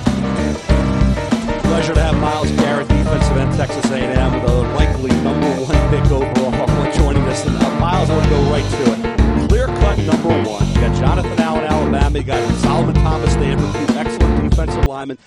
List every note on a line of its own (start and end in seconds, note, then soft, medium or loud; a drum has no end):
0.07 0.33 C2 medium
0.07 0.19 C3 soft
0.07 0.19 G3 medium
0.07 muted overdriven electric guitar stroke soft
0.07 snare loud
0.07 clap medium
0.07 closed hi-hat loud
0.23 0.37 D#4 medium
0.23 0.38 A#4 medium
0.23 0.38 D5 medium
0.38 0.52 D2 medium
0.38 0.51 D4 medium
0.38 0.51 D#4 medium
0.38 0.51 A#4 medium
0.38 muted overdriven electric guitar stroke soft
0.38 open hi-hat medium
0.55 0.61 D#4 soft
0.55 0.61 A#4 medium
0.55 muted overdriven electric guitar stroke soft
0.69 1.10 C2 loud
0.69 0.81 D4 medium
0.69 0.82 D4 medium
0.69 0.82 D#4 medium
0.69 0.82 A4 medium
0.69 0.82 A#4 loud
0.69 0.82 C#5 medium
0.69 kick loud
0.69 closed hi-hat loud
0.81 0.98 D#4 medium
0.81 0.99 A#4 medium
0.81 0.99 D5 medium
1.00 1.13 C3 medium
1.00 1.13 G3 medium
1.00 kick medium
1.00 open hi-hat medium
1.17 1.28 D4 medium
1.17 1.28 D#4 medium
1.17 1.29 A#4 medium
1.17 muted overdriven electric guitar stroke medium
1.32 muted overdriven electric guitar stroke soft
1.32 snare loud
1.32 clap medium
1.32 closed hi-hat medium
1.48 1.60 D4 medium
1.48 1.60 D#4 medium
1.48 1.60 A#4 medium
1.48 muted overdriven electric guitar stroke medium
1.48 muted slap bass stroke medium
1.64 1.78 C2 medium
1.64 1.76 C3 medium
1.64 1.76 G3 medium
1.64 1.83 D#4 medium
1.64 1.79 A#4 medium
1.64 1.79 D5 medium
1.64 closed hi-hat medium
1.80 1.91 D4 medium
1.80 1.92 D#4 medium
1.80 1.92 A#4 medium
1.80 muted overdriven electric guitar stroke soft
1.94 2.08 C3 medium
1.94 2.08 G3 medium
1.94 muted overdriven electric guitar stroke soft
1.94 kick medium
1.94 closed hi-hat medium
2.12 2.25 A#1 medium
2.12 2.25 D#4 medium
2.12 2.26 A#4 medium
2.12 2.26 D5 medium
2.26 2.39 D4 medium
2.26 2.39 D#4 medium
2.26 2.39 A#4 medium
2.26 muted overdriven electric guitar stroke soft
2.26 open hi-hat medium
2.42 2.56 D2 medium
2.42 2.49 D#4 soft
2.42 2.49 A#4 soft
2.42 muted overdriven electric guitar stroke medium
2.58 2.71 C3 medium
2.58 2.71 G3 medium
2.58 2.79 D#4 medium
2.58 2.79 A#4 medium
2.58 2.80 D5 loud
2.58 snare loud
2.58 clap medium
2.58 closed hi-hat loud
2.89 3.04 C2 medium
2.89 3.02 D4 medium
2.89 3.02 D#4 medium
2.89 3.03 A#4 medium
2.89 muted overdriven electric guitar stroke soft
2.89 kick medium
2.89 open hi-hat medium
3.06 3.19 E1 medium
3.06 3.13 D#4 soft
3.06 3.20 D#4 medium
3.06 3.13 A#4 soft
3.06 3.20 A#4 medium
3.06 3.20 D#5 medium
3.21 3.62 F1 loud
3.21 3.34 D4 medium
3.21 3.50 D#4 medium
3.21 3.34 D#4 medium
3.21 3.34 G4 medium
3.21 3.34 A4 loud
3.21 3.51 A4 medium
3.21 3.51 D5 medium
3.21 kick loud
3.21 closed hi-hat loud
3.53 3.66 F3 medium
3.53 3.65 C4 medium
3.53 open hi-hat medium
3.69 3.81 D4 medium
3.69 3.81 D#4 medium
3.69 3.81 G4 medium
3.69 3.81 A4 medium
3.69 muted overdriven electric guitar stroke soft
3.84 muted overdriven electric guitar stroke soft
3.84 snare loud
3.84 clap medium
3.84 closed hi-hat medium
4.01 4.12 D4 medium
4.01 4.12 D#4 medium
4.01 4.12 G4 medium
4.01 4.12 A4 medium
4.01 muted slap bass stroke medium
4.01 muted overdriven electric guitar stroke medium
4.15 4.30 F1 loud
4.15 4.29 F3 medium
4.15 4.29 C4 medium
4.15 4.34 D#4 medium
4.15 4.32 A4 loud
4.15 4.31 D5 medium
4.15 kick loud
4.15 closed hi-hat medium
4.32 4.44 D4 medium
4.32 4.44 D#4 medium
4.32 4.44 G4 medium
4.32 4.44 A4 medium
4.32 muted overdriven electric guitar stroke soft
4.46 4.61 G1 loud
4.46 4.60 F3 medium
4.46 4.60 C4 medium
4.46 muted overdriven electric guitar stroke soft
4.46 kick medium
4.46 closed hi-hat loud
4.62 4.76 D#4 medium
4.62 4.76 A4 medium
4.62 4.77 D5 medium
4.77 4.93 F2 loud
4.77 4.91 D4 medium
4.77 4.92 D#4 medium
4.77 4.92 G4 medium
4.77 4.92 A4 medium
4.77 muted overdriven electric guitar stroke medium
4.77 kick medium
4.77 open hi-hat medium
4.95 5.02 G4 soft
4.95 5.02 A4 soft
4.95 muted overdriven electric guitar stroke medium
5.09 5.41 D#2 loud
5.09 5.23 F3 medium
5.09 5.23 C4 medium
5.09 muted overdriven electric guitar stroke soft
5.09 snare loud
5.09 clap loud
5.09 closed hi-hat loud
5.26 5.39 D#4 medium
5.26 5.40 A4 medium
5.26 5.40 D5 medium
5.41 5.56 F2 medium
5.41 5.54 D4 medium
5.41 5.55 D#4 medium
5.41 5.55 G4 medium
5.41 5.55 A4 medium
5.41 muted overdriven electric guitar stroke soft
5.41 open hi-hat medium
5.58 5.65 G4 soft
5.58 5.65 A4 soft
5.58 muted overdriven electric guitar stroke soft
5.73 6.14 F1 loud
5.73 5.86 D4 medium
5.73 6.02 D#4 medium
5.73 5.86 D#4 medium
5.73 5.86 G4 medium
5.73 6.02 A4 medium
5.73 5.86 A4 loud
5.73 6.03 D5 loud
5.73 kick loud
5.73 closed hi-hat loud
6.05 6.17 F3 medium
6.05 6.17 C4 medium
6.05 kick medium
6.05 closed hi-hat medium
6.21 6.32 D4 medium
6.21 6.32 D#4 medium
6.21 6.32 G4 medium
6.21 6.32 A4 medium
6.21 muted overdriven electric guitar stroke soft
6.36 muted overdriven electric guitar stroke soft
6.36 snare loud
6.36 clap medium
6.36 closed hi-hat medium
6.53 6.64 D4 medium
6.53 6.64 D#4 medium
6.53 6.64 G4 medium
6.53 6.64 A4 medium
6.53 muted overdriven electric guitar stroke soft
6.53 muted slap bass stroke medium
6.67 6.82 G1 loud
6.67 6.80 F3 medium
6.67 6.80 C4 medium
6.67 6.86 D#4 medium
6.67 6.84 A4 medium
6.67 6.83 D5 medium
6.67 closed hi-hat medium
6.84 6.95 D4 medium
6.84 6.95 D#4 medium
6.84 6.95 G4 medium
6.84 6.95 A4 medium
6.84 muted overdriven electric guitar stroke medium
6.98 7.12 F3 medium
6.98 7.12 C4 medium
6.98 muted overdriven electric guitar stroke medium
6.98 kick medium
6.98 closed hi-hat medium
7.14 7.28 F1 loud
7.14 7.28 D#4 medium
7.14 7.29 A4 medium
7.14 7.29 D5 loud
7.29 7.43 D4 medium
7.29 7.43 D#4 medium
7.29 7.43 G4 medium
7.29 7.43 A4 medium
7.29 muted overdriven electric guitar stroke soft
7.29 open hi-hat medium
7.46 7.60 A1 loud
7.46 7.53 G4 soft
7.46 7.53 A4 soft
7.46 muted overdriven electric guitar stroke soft
7.60 7.74 F3 medium
7.60 7.74 C4 medium
7.60 7.80 D#4 medium
7.60 7.80 A4 medium
7.60 7.81 D5 loud
7.60 snare loud
7.60 clap loud
7.60 closed hi-hat medium
7.79 7.91 E1 loud
7.92 8.10 F1 medium
7.92 8.05 D4 medium
7.92 8.06 D#4 medium
7.92 8.06 G4 medium
7.92 8.06 A4 medium
7.92 muted overdriven electric guitar stroke medium
7.92 open hi-hat medium
8.09 8.22 F#1 loud
8.09 8.23 D#4 medium
8.09 8.16 G4 soft
8.09 8.23 A4 medium
8.09 8.16 A4 medium
8.09 8.23 D#5 medium
8.24 8.51 G1 loud
8.24 8.53 A#3 medium
8.24 8.37 A#3 loud
8.24 8.37 F4 medium
8.24 8.54 F4 medium
8.24 8.37 A4 loud
8.24 8.54 A4 medium
8.24 kick loud
8.24 crash loud
8.56 8.70 G1 loud
8.56 8.68 G2 medium
8.56 8.68 D3 medium
8.56 open hi-hat medium
8.72 8.83 A#3 medium
8.72 8.84 F4 medium
8.72 8.84 A4 medium
8.72 muted overdriven electric guitar stroke soft
8.86 muted overdriven electric guitar stroke soft
8.86 snare loud
8.86 clap medium
8.86 closed hi-hat medium
9.04 9.15 A#3 medium
9.04 9.15 F4 medium
9.04 9.15 A4 medium
9.04 muted overdriven electric guitar stroke medium
9.04 muted slap bass stroke medium
9.18 9.45 D2 medium
9.18 9.39 A#3 loud
9.18 9.36 F4 medium
9.18 9.34 A4 medium
9.18 kick medium
9.18 closed hi-hat medium
9.35 9.46 G2 medium
9.35 9.46 D3 medium
9.35 muted overdriven electric guitar stroke soft
9.50 muted overdriven electric guitar stroke soft
9.50 kick medium
9.50 closed hi-hat medium
9.68 9.80 A#3 medium
9.68 9.81 F4 medium
9.68 9.81 A4 medium
9.81 9.94 A#3 medium
9.81 9.94 F4 medium
9.81 9.94 A4 medium
9.81 muted slap bass stroke soft
9.81 muted overdriven electric guitar stroke soft
9.81 kick medium
9.81 open hi-hat medium
9.97 10.10 G2 medium
9.97 muted overdriven electric guitar stroke soft
10.12 10.25 G2 medium
10.12 10.25 D3 medium
10.12 muted overdriven electric guitar stroke soft
10.12 snare loud
10.12 clap medium
10.12 closed hi-hat loud
10.29 10.42 G2 loud
10.29 10.40 A#3 medium
10.29 10.44 A#3 medium
10.29 10.41 F4 medium
10.29 10.44 F4 medium
10.29 10.45 A4 medium
10.29 10.41 A4 medium
10.44 10.51 F4 soft
10.44 10.51 A4 soft
10.44 muted overdriven electric guitar stroke soft
10.44 open hi-hat medium
10.60 10.73 F#1 medium
10.60 muted overdriven electric guitar stroke soft
10.75 11.02 G1 loud
10.75 10.88 A#3 loud
10.75 11.05 A#3 medium
10.75 10.88 F4 medium
10.75 11.05 F4 loud
10.75 10.88 A4 loud
10.75 11.05 A4 medium
10.75 kick loud
10.75 closed hi-hat loud
11.07 11.21 G1 loud
11.07 11.19 G2 medium
11.07 11.19 D3 medium
11.07 kick medium
11.07 open hi-hat medium
11.24 11.35 A#3 medium
11.24 11.35 F4 medium
11.24 11.35 A4 medium
11.24 muted overdriven electric guitar stroke medium
11.38 muted overdriven electric guitar stroke soft
11.38 snare loud
11.38 clap medium
11.38 closed hi-hat medium
11.55 11.66 A#3 medium
11.55 11.66 F4 medium
11.55 11.66 A4 medium
11.55 muted slap bass stroke soft
11.55 muted overdriven electric guitar stroke medium
11.70 11.97 D2 loud
11.70 11.90 A#3 medium
11.70 11.87 F4 medium
11.70 11.86 A4 medium
11.70 closed hi-hat medium
11.87 11.97 G2 medium
11.87 11.97 D3 medium
11.87 muted overdriven electric guitar stroke medium
12.01 muted overdriven electric guitar stroke medium
12.01 kick medium
12.01 closed hi-hat medium
12.19 muted overdriven electric guitar stroke soft
12.32 12.51 A#3 loud
12.32 12.45 A#3 medium
12.32 12.45 F4 medium
12.32 12.49 F4 loud
12.32 12.45 A4 loud
12.32 12.48 A4 loud
12.32 muted slap bass stroke soft
12.32 open hi-hat medium
12.49 12.61 A#1 medium
12.49 muted overdriven electric guitar stroke soft
12.63 12.90 F1 loud
12.63 12.82 A#3 loud
12.63 12.76 F4 medium
12.63 12.83 F4 loud
12.63 12.76 A4 medium
12.63 12.83 A4 medium
12.63 snare loud
12.63 clap medium
12.63 closed hi-hat loud
12.81 12.92 G2 medium
12.81 12.92 D3 medium
12.94 13.09 G1 medium
12.94 13.08 F4 medium
12.94 13.08 A4 medium
12.94 muted overdriven electric guitar stroke soft
12.94 kick loud
12.94 open hi-hat medium
13.12 13.25 A#3 medium
13.12 13.25 F4 medium
13.12 13.25 A#4 medium
13.26 13.53 G1 loud
13.26 13.38 A3 medium
13.26 13.39 A#3 loud
13.26 13.39 E4 medium
13.26 13.39 F4 medium
13.26 13.39 G#4 loud
13.26 13.39 A4 loud
13.26 kick loud
13.26 closed hi-hat loud
13.38 13.55 A#3 medium
13.38 13.55 F4 medium
13.38 13.56 A4 loud
13.58 13.72 G1 loud
13.58 13.70 G2 medium
13.58 13.70 D3 medium
13.58 open hi-hat medium
13.74 13.85 A#3 medium
13.74 13.85 F4 medium
13.74 13.86 A4 medium
13.74 muted overdriven electric guitar stroke medium
13.89 muted overdriven electric guitar stroke soft
13.89 snare loud
13.89 clap medium
13.89 closed hi-hat medium
14.05 14.16 A#3 medium
14.05 14.16 F4 medium
14.05 14.17 A4 medium
14.05 muted overdriven electric guitar stroke medium
14.05 muted slap bass stroke medium
14.20 14.47 D2 medium
14.20 14.39 A#3 medium
14.20 14.37 F4 medium
14.20 14.36 A4 medium
14.20 kick loud
14.20 closed hi-hat medium
14.37 14.48 G2 medium
14.37 14.48 D3 medium
14.37 muted overdriven electric guitar stroke medium
14.52 muted overdriven electric guitar stroke soft
14.52 kick medium
14.52 closed hi-hat medium
14.68 14.82 A#3 medium
14.68 14.82 F4 medium
14.68 14.82 A4 loud
14.83 14.86 A#3 medium
14.83 14.86 F4 medium
14.83 muted slap bass stroke soft
14.83 muted overdriven electric guitar stroke soft
14.83 open hi-hat medium